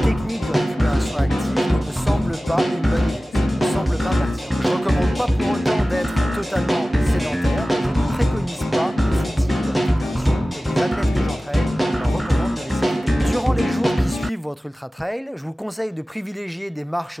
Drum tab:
HH |xxxx-xoxxxxx-xox|xxxx-xoxxxxx-xox|xxxx--xxxxxx-xox|xxxx-xoxxxxx-xox|
SD |----o--o--o-o---|----o--o--o-o---|----o--o--o-o---|----o--o--o-o---|
BD |o-----oo-o---o--|o-----oo--o---o-|o-----oo-o---o--|o-----oo--o---o-|

HH |xxxx-xxxxxxx-xox|x-xx-xxxxxxx-xox|xxxx-xxxxxxx--ox|
SD |----o--o--o-o---|----o--o--o-o---|----o--o--o-o---|
BD |o-----oo-o---o--|o-----oo--o---o-|o-----oo-o---o--|